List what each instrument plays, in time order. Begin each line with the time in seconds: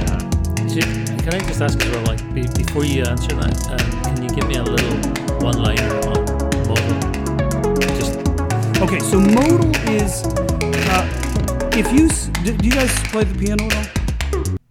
Already playing: ambient pad C#3 E3
0.01 kick
0.07 detuned saw bass A1, ambient pad A2 C#4 E4, kick, closed hi-hat
0.14 kick
0.20 closed hi-hat
0.32 detuned saw bass E2, kick, closed hi-hat
0.45 closed hi-hat
0.57 detuned saw bass A2, finger snap, closed hi-hat
0.69 closed hi-hat
0.82 kick, clap, closed hi-hat
0.94 closed hi-hat
1.07 closed hi-hat
1.19 kick, closed hi-hat
1.31 finger snap, closed hi-hat
1.40 finger snap
1.44 detuned saw bass E1, closed hi-hat
1.48 finger snap
1.56 detuned saw bass A2
1.69 kick, closed hi-hat
1.81 detuned saw bass A1, clap, closed hi-hat
1.93 finger snap, closed hi-hat
2.06 detuned saw bass E1, ambient pad G#2 B2 B3, kick, closed hi-hat
2.18 closed hi-hat
2.31 detuned saw bass B1
2.43 closed hi-hat
2.47 closed hi-hat
2.51 closed hi-hat
2.55 detuned saw bass E2, kick, closed hi-hat
2.60 closed hi-hat
2.64 closed hi-hat
2.68 finger snap, closed hi-hat
2.80 closed hi-hat
2.83 closed hi-hat
2.85 closed hi-hat
2.88 closed hi-hat
2.90 closed hi-hat
2.93 closed hi-hat
3.05 closed hi-hat
3.17 detuned saw bass B1, closed hi-hat
3.30 finger snap, closed hi-hat
3.42 kick, closed hi-hat
3.45 kick
3.48 kick
3.51 kick, closed hi-hat
3.58 closed hi-hat
3.61 closed hi-hat
3.64 detuned saw bass E1, closed hi-hat
3.79 kick, clap, closed hi-hat
3.92 closed hi-hat
4.04 detuned saw bass C#2, ambient pad C#3 G#3, synth arpeggio sound F#4, closed hi-hat
4.16 closed hi-hat
4.29 detuned saw bass G#1, synth arpeggio sound E4, closed hi-hat
4.41 synth arpeggio sound C#5, finger snap, kick, closed hi-hat
4.54 detuned saw bass G#1, synth arpeggio sound E4, closed hi-hat
4.66 synth arpeggio sound G#4, closed hi-hat
4.78 synth arpeggio sound C#4, kick, clap, closed hi-hat
4.91 synth arpeggio sound C#4, closed hi-hat
5.03 synth arpeggio sound C#4, closed hi-hat
5.16 finger snap, closed hi-hat
5.28 synth arpeggio sound C#4, kick, closed hi-hat
5.40 detuned saw bass B1, synth arpeggio sound C#4, closed hi-hat
5.53 detuned saw bass G#1, synth arpeggio sound F#4, closed hi-hat
5.65 kick, closed hi-hat
5.78 detuned saw bass C#2, synth arpeggio sound E4, finger snap, clap, closed hi-hat
5.90 synth arpeggio sound C#5, closed hi-hat
6.02 detuned saw bass F#1, ambient pad C#3 F#3 A#3, synth arpeggio sound E4, closed hi-hat
6.15 synth arpeggio sound G#4, kick, closed hi-hat
6.27 detuned saw bass C#2, synth arpeggio sound C#4, closed hi-hat
6.40 synth arpeggio sound C#4, closed hi-hat
6.52 detuned saw bass F#2, synth arpeggio sound C#4, finger snap, kick, closed hi-hat
6.64 closed hi-hat
6.77 synth arpeggio sound C#4, clap, closed hi-hat
6.89 synth arpeggio sound C#4, closed hi-hat
7.02 synth arpeggio sound F#4, kick, closed hi-hat
7.14 detuned saw bass C#2, finger snap, closed hi-hat
7.26 synth arpeggio sound E4, closed hi-hat
7.39 synth arpeggio sound C#5, kick
7.51 synth arpeggio sound E4, closed hi-hat
7.64 detuned saw bass F#1, synth arpeggio sound G#4, closed hi-hat
7.76 synth arpeggio sound C#4, closed hi-hat
7.82 clap
7.88 synth arpeggio sound C#4, finger snap, kick, closed hi-hat
7.92 closed hi-hat
7.95 closed hi-hat
7.98 ambient pad A2 C#4, closed hi-hat
8.01 detuned saw bass A1, synth arpeggio sound C#4, closed hi-hat
8.07 closed hi-hat
8.10 closed hi-hat
8.13 closed hi-hat
8.26 detuned saw bass E2, synth arpeggio sound C#4, kick, closed hi-hat
8.38 synth arpeggio sound C#4, closed hi-hat
8.50 detuned saw bass A2, synth arpeggio sound F#4, finger snap, closed hi-hat
8.63 closed hi-hat
8.75 synth arpeggio sound E4, kick, clap, closed hi-hat
8.88 synth arpeggio sound C#5, closed hi-hat
9.00 synth arpeggio sound E4, closed hi-hat
9.12 synth arpeggio sound G#4, kick, closed hi-hat
9.15 closed hi-hat
9.17 closed hi-hat
9.20 closed hi-hat
9.22 finger snap, closed hi-hat
9.25 synth arpeggio sound C#4, closed hi-hat
9.29 finger snap, closed hi-hat
9.33 finger snap
9.37 detuned saw bass E1, synth arpeggio sound C#4, finger snap, closed hi-hat
9.41 finger snap, closed hi-hat
9.46 finger snap
9.50 detuned saw bass A2, synth arpeggio sound C#4, closed hi-hat
9.62 kick, closed hi-hat
9.74 detuned saw bass A1, synth arpeggio sound C#4, clap, closed hi-hat
9.87 synth arpeggio sound C#4, finger snap, closed hi-hat
9.99 detuned saw bass E1, ambient pad G#2 B2 E3 B3 E4, synth arpeggio sound F#4, kick, closed hi-hat
10.12 closed hi-hat
10.18 closed hi-hat
10.24 detuned saw bass B1, synth arpeggio sound E4, closed hi-hat
10.30 closed hi-hat
10.36 synth arpeggio sound C#5, closed hi-hat
10.49 detuned saw bass E2, synth arpeggio sound E4, kick, closed hi-hat
10.61 synth arpeggio sound G#4, finger snap, closed hi-hat
10.74 synth arpeggio sound C#4, clap, closed hi-hat
10.78 clap
10.82 clap
10.86 synth arpeggio sound C#4, kick, clap, closed hi-hat
10.90 clap, closed hi-hat
10.94 clap, closed hi-hat
10.98 synth arpeggio sound C#4, closed hi-hat
11.11 detuned saw bass B1, closed hi-hat
11.14 closed hi-hat
11.17 closed hi-hat
11.20 finger snap, closed hi-hat
11.23 synth arpeggio sound C#4, closed hi-hat
11.26 closed hi-hat
11.29 closed hi-hat
11.32 closed hi-hat
11.36 synth arpeggio sound G#3, kick, closed hi-hat
11.40 kick
11.44 kick
11.48 synth arpeggio sound C#5, closed hi-hat
11.60 detuned saw bass E1, synth arpeggio sound C#5, cross-stick, closed hi-hat
11.73 synth arpeggio sound D#4, cross-stick, clap, closed hi-hat
11.85 synth arpeggio sound G#4, cross-stick, closed hi-hat
11.98 detuned saw bass C#2, kick, closed hi-hat
12.10 finger snap, kick
12.22 detuned saw bass G#1
12.35 finger snap, closed hi-hat
12.47 detuned saw bass G#1, closed hi-hat
12.60 kick
12.72 finger snap, clap
12.80 clap
12.84 open hi-hat
12.88 clap
12.97 finger snap, closed hi-hat
13.05 finger snap
13.09 closed hi-hat
13.13 finger snap
13.22 kick
13.34 detuned saw bass B1
13.46 detuned saw bass G#1, closed hi-hat
13.59 finger snap, closed hi-hat
13.71 detuned saw bass C#2, clap, open hi-hat
13.83 closed hi-hat
13.96 detuned saw bass F#1, finger snap, kick, closed hi-hat
14.08 kick, closed hi-hat
14.21 detuned saw bass C#2, finger snap
14.33 closed hi-hat, high tom
14.45 detuned saw bass F#2, closed hi-hat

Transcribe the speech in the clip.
Uh, Should, can I just ask as well, like be, before you answer that, um, can you give me a little one-liner on modal? Just Okay, so modal is uh, if you do, do you guys play the piano at all?